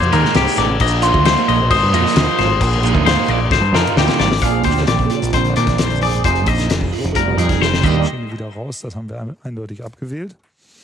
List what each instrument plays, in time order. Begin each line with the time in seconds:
Already playing: clean electric guitar C5
0.02 picked electric bass F2
0.13 picked electric bass D#2, overdriven electric guitar D#3 G#3 A#3 D#4, clean electric guitar A#4, crash
0.25 snare
0.34 picked electric bass C2, overdriven electric guitar D#3 G#3 A#3 D#4, clean electric guitar G4, snare, crash
0.57 picked electric bass A1, clean electric guitar D5, snare, crash
0.80 picked electric bass A#1, clean electric guitar D#5, kick, crash
1.03 overdriven electric guitar F3 A#3 D#4 F4, glockenspiel C6, crash
1.14 picked electric bass D2, kick
1.25 overdriven electric guitar F3 A#3 D#4 F4, clean electric guitar C5, snare, crash
1.48 picked electric bass A#1, clean electric guitar D#5, crash
1.71 picked electric bass G#1, clean electric guitar C5, glockenspiel D#6, kick, crash
1.83 picked electric bass G2
1.93 picked electric bass F2, overdriven electric guitar F3 A#3 D#4 F4, clean electric guitar D#5, crash
2.06 snare
2.16 picked electric bass D2, overdriven electric guitar F3 A#3 D#4 F4, clean electric guitar C5, snare, crash
2.38 picked electric bass G#1, clean electric guitar C5, snare, crash
2.61 picked electric bass A#1, clean electric guitar G#4, kick, crash
2.83 overdriven electric guitar F3 A#3 D#4 F4, crash
2.95 picked electric bass D2, kick
3.06 overdriven electric guitar F3 A#3 D#4 F4, clean electric guitar C5, snare, crash
3.28 picked electric bass A#1, clean electric guitar D5, crash
3.51 picked electric bass G#1, clean electric guitar C5, kick, snare
3.61 picked electric bass G2
3.73 picked electric bass F2, overdriven electric guitar F3 A#3 D#4 F4, clean electric guitar A#4, snare
3.97 picked electric bass D2, overdriven electric guitar F3 A#3 D#4 F4, clean electric guitar G4, snare
4.09 snare
4.19 picked electric bass G#1, clean electric guitar D5, snare
4.32 snare
4.41 picked electric bass A#1, clean electric guitar A#2 C4 D4 G#4 F5, kick, closed hi-hat
4.64 picked electric bass D2, clean electric guitar G4 C5, kick, closed hi-hat
4.77 snare
4.87 picked electric bass A#1, clean electric guitar D5, snare, closed hi-hat
4.99 kick, closed hi-hat
5.10 clean electric guitar F3, closed hi-hat
5.22 picked electric bass A#1, closed hi-hat
5.33 picked electric bass A#1, clean electric guitar C4 C5, kick, closed hi-hat
5.45 closed hi-hat
5.56 picked electric bass A#2, clean electric guitar D4 D5, closed hi-hat
5.67 picked electric bass A#1, kick, snare, closed hi-hat
5.78 clean electric guitar F2 C5, snare, closed hi-hat
5.90 closed hi-hat
6.01 clean electric guitar G#4 D5, open hi-hat
6.13 closed hi-hat
6.24 picked electric bass F1, clean electric guitar F2 D#4 G#4 C5, kick, closed hi-hat
6.35 closed hi-hat
6.46 picked electric bass A#1, clean electric guitar D#5, kick, closed hi-hat
6.58 snare, closed hi-hat
6.70 picked electric bass F1, snare, closed hi-hat
6.81 kick
6.92 clean electric guitar F3, open hi-hat
7.04 picked electric bass F1, closed hi-hat
7.15 picked electric bass F1, clean electric guitar G3 A#4, kick, closed hi-hat
7.38 picked electric bass F2, clean electric guitar D#4 G#4, closed hi-hat
7.49 picked electric bass F1, kick, snare, closed hi-hat
7.60 clean electric guitar C3 C5, snare
7.74 snare
7.83 clean electric guitar D#2 D#3 G3 D4 G4 D#5, picked electric bass D#2, kick, crash